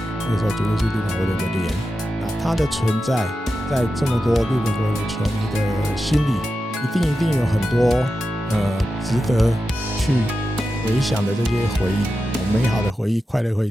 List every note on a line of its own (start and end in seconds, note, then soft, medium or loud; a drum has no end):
0.00 0.77 A1 medium
0.00 0.77 A2 medium
0.00 0.19 E3 medium
0.00 0.76 A3 medium
0.00 0.51 C#4 medium
0.00 1.68 C#4 medium
0.00 0.20 E4 medium
0.00 0.49 E4 medium
0.00 0.80 F#4 medium
0.00 0.47 A4 medium
0.00 0.51 A4 medium
0.00 0.22 E6 medium
0.19 0.83 E3 medium
0.19 0.83 E4 medium
0.19 0.52 C#6 medium
0.19 closed hi-hat medium
0.47 0.78 C#4 medium
0.47 0.79 E4 medium
0.47 0.80 A4 medium
0.47 0.80 B4 medium
0.47 closed hi-hat medium
0.54 0.83 E6 medium
0.77 1.36 A1 medium
0.77 2.55 A2 medium
0.77 1.37 A3 medium
0.77 1.10 C#4 medium
0.77 1.08 E4 medium
0.77 1.39 F#4 medium
0.77 1.10 C#5 medium
0.77 kick loud
0.77 closed hi-hat medium
0.81 1.07 A4 medium
0.81 1.44 F#6 medium
1.07 1.39 C#4 medium
1.07 1.39 E4 medium
1.07 1.39 A4 medium
1.07 closed hi-hat medium
1.11 1.40 C#5 medium
1.37 1.53 A1 medium
1.37 1.99 E3 medium
1.37 1.69 A3 medium
1.37 1.69 C#4 medium
1.37 1.53 E4 medium
1.37 1.67 E4 medium
1.37 1.66 A4 medium
1.37 2.00 B4 medium
1.37 closed hi-hat medium
1.53 2.58 F#4 soft
1.67 2.55 A1 medium
1.67 2.55 A3 medium
1.67 4.68 C#4 medium
1.67 2.29 C#4 medium
1.67 2.28 E4 medium
1.67 2.25 A4 medium
1.67 kick medium
1.67 snare medium
1.67 closed hi-hat medium
1.99 2.61 E3 medium
1.99 2.61 E4 soft
1.99 closed hi-hat medium
2.26 2.56 C#4 soft
2.26 2.58 E4 medium
2.26 2.56 A4 medium
2.26 closed hi-hat medium
2.56 2.86 F#1 medium
2.56 3.77 F#2 medium
2.56 3.14 F#3 medium
2.56 2.88 C#4 medium
2.56 2.86 F#4 medium
2.56 2.89 A4 medium
2.56 2.84 A4 medium
2.56 3.17 A4 medium
2.56 kick loud
2.56 closed hi-hat medium
2.61 2.91 C#6 medium
2.85 3.16 C#4 medium
2.85 4.38 E4 medium
2.85 3.16 F#4 medium
2.85 3.18 A4 medium
2.85 3.18 C#5 medium
2.85 closed hi-hat medium
2.90 3.20 E6 medium
3.15 3.47 F#3 medium
3.15 4.33 F#3 medium
3.15 3.48 C#4 medium
3.15 3.46 F#4 medium
3.15 3.47 G#4 medium
3.15 4.34 A4 medium
3.15 3.44 A4 medium
3.15 closed hi-hat medium
3.20 3.47 F#6 medium
3.45 4.33 F#1 medium
3.45 4.34 F#3 medium
3.45 4.08 C#4 medium
3.45 4.05 F#4 medium
3.45 4.04 A4 medium
3.45 4.07 A4 medium
3.45 kick medium
3.45 snare loud
3.45 closed hi-hat medium
3.52 4.11 E6 medium
3.76 4.06 E2 medium
3.76 closed hi-hat medium
4.05 4.36 F#2 medium
4.05 4.36 C#4 medium
4.05 4.35 F#4 medium
4.05 4.34 A4 medium
4.05 4.36 B4 medium
4.05 closed hi-hat medium
4.10 4.23 D#6 medium
4.35 4.92 G#1 loud
4.35 5.55 G#2 medium
4.35 4.93 G#3 medium
4.35 4.67 C#4 medium
4.35 4.66 E4 medium
4.35 4.99 E4 medium
4.35 4.63 G#4 medium
4.35 4.66 C#5 medium
4.35 kick loud
4.35 closed hi-hat medium
4.42 5.54 C#6 medium
4.64 5.56 C#4 medium
4.64 4.95 C#4 medium
4.64 4.96 E4 medium
4.64 4.96 G#4 medium
4.64 4.97 C#5 medium
4.64 closed hi-hat medium
4.95 5.10 G#1 medium
4.95 6.74 E3 medium
4.95 5.25 G#3 medium
4.95 5.25 C#4 medium
4.95 5.24 E4 medium
4.95 5.22 G#4 medium
4.95 5.56 B4 medium
4.95 closed hi-hat medium
4.99 6.14 E4 medium
5.23 6.11 G#1 medium
5.23 6.11 G#3 medium
5.23 5.85 C#4 medium
5.23 5.84 E4 medium
5.23 5.81 G#4 medium
5.23 kick medium
5.23 snare loud
5.23 closed hi-hat medium
5.28 5.41 G#3 medium
5.41 6.15 B3 soft
5.55 6.12 G#2 medium
5.55 6.44 C#4 medium
5.55 6.14 G#4 medium
5.55 closed hi-hat medium
5.82 6.11 C#4 soft
5.82 6.13 E4 medium
5.82 6.12 G#4 medium
5.82 closed hi-hat medium
6.12 6.42 A1 medium
6.12 7.88 A2 medium
6.12 6.69 A3 medium
6.12 6.44 C#4 medium
6.12 6.43 E4 loud
6.12 6.75 F#4 medium
6.12 6.44 A4 medium
6.12 6.40 A4 medium
6.12 kick loud
6.12 closed hi-hat medium
6.18 6.72 C#6 medium
6.40 6.72 E4 medium
6.40 6.73 A4 medium
6.40 6.74 C#5 medium
6.40 closed hi-hat medium
6.44 6.71 C#4 medium
6.44 6.74 E4 medium
6.70 7.02 A3 medium
6.70 7.01 C#4 medium
6.70 7.00 E4 medium
6.70 7.02 G#4 medium
6.70 6.99 A4 medium
6.70 closed hi-hat medium
6.74 7.30 E3 medium
6.74 6.88 E4 medium
6.74 7.64 F#6 loud
6.88 7.90 F#4 medium
7.00 7.88 A1 medium
7.00 7.88 A3 medium
7.00 7.60 C#4 medium
7.00 7.59 E4 medium
7.00 7.57 A4 medium
7.00 7.62 A4 medium
7.00 kick medium
7.00 snare loud
7.00 closed hi-hat medium
7.04 7.89 C#4 medium
7.32 7.88 E3 medium
7.32 7.89 E4 medium
7.32 closed hi-hat medium
7.58 7.88 C#4 soft
7.58 7.90 E4 medium
7.58 7.91 A4 medium
7.62 7.92 B4 medium
7.62 7.94 F#6 medium
7.62 closed hi-hat medium
7.89 8.47 A1 loud
7.89 9.38 A2 medium
7.89 8.47 A3 medium
7.89 8.20 C#4 medium
7.89 8.06 E4 medium
7.89 8.19 E4 medium
7.89 8.16 A4 medium
7.89 8.20 C#5 medium
7.89 kick loud
7.89 closed hi-hat medium
7.93 9.07 E6 medium
8.06 8.51 F#4 medium
8.18 8.49 C#4 medium
8.18 8.49 E4 medium
8.18 8.50 A4 medium
8.18 8.52 C#5 medium
8.18 closed hi-hat medium
8.23 9.66 E4 medium
8.48 8.65 A1 medium
8.48 8.80 A3 medium
8.48 8.80 C#4 medium
8.48 8.79 E4 medium
8.48 8.77 A4 medium
8.48 closed hi-hat medium
8.52 9.71 E3 medium
8.52 9.67 F#4 medium
8.52 9.11 B4 medium
8.78 9.65 A1 medium
8.78 9.10 C#3 medium
8.78 9.68 A3 medium
8.78 9.40 C#4 medium
8.78 9.39 E4 medium
8.78 9.37 A4 medium
8.78 kick medium
9.09 9.40 B2 medium
9.09 mid tom medium
9.24 mid tom medium
9.38 9.69 A2 medium
9.38 9.69 C#4 medium
9.38 9.68 E4 medium
9.38 9.67 A4 medium
9.38 kick medium
9.67 9.97 G#1 medium
9.67 10.84 G#2 medium
9.67 11.43 G#2 medium
9.67 10.85 D#3 medium
9.67 10.87 G#3 medium
9.67 10.88 B3 loud
9.67 10.29 B4 medium
9.67 kick loud
9.67 crash loud
9.72 10.88 D#4 loud
9.99 11.13 G#1 medium
9.99 11.74 D#4 medium
9.99 kick medium
9.99 ride medium
10.28 11.43 F#4 medium
10.28 10.58 G#4 medium
10.28 ride medium
10.57 11.16 B3 medium
10.57 10.87 B4 medium
10.57 snare loud
10.57 ride loud
10.85 11.43 G#2 medium
10.85 11.44 D#3 medium
10.85 12.08 G#3 medium
10.85 11.47 G#3 medium
10.85 11.48 B3 medium
10.85 11.49 D#4 medium
10.85 11.46 G#4 medium
10.85 ride medium
11.16 12.32 B3 medium
11.16 ride medium
11.45 11.73 B1 medium
11.45 12.61 G#2 loud
11.45 12.90 G#2 medium
11.45 12.62 D#3 medium
11.45 12.65 G#3 medium
11.45 12.65 B3 medium
11.45 11.77 G#4 medium
11.45 kick loud
11.45 ride loud
11.49 12.66 D#4 loud
11.74 12.02 G#1 loud
11.74 12.90 D#4 medium
11.74 12.06 B4 medium
11.74 kick medium
11.74 ride medium
12.04 12.90 B1 medium
12.04 12.90 F#4 medium
12.04 12.64 G#4 medium
12.04 ride medium
12.33 12.90 B3 medium
12.33 snare loud
12.33 ride loud
12.63 12.90 G#2 medium
12.63 12.90 D#3 medium
12.63 12.90 G#3 medium
12.63 12.90 B3 medium
12.63 12.90 D#4 medium
12.63 12.90 B4 medium
12.63 ride medium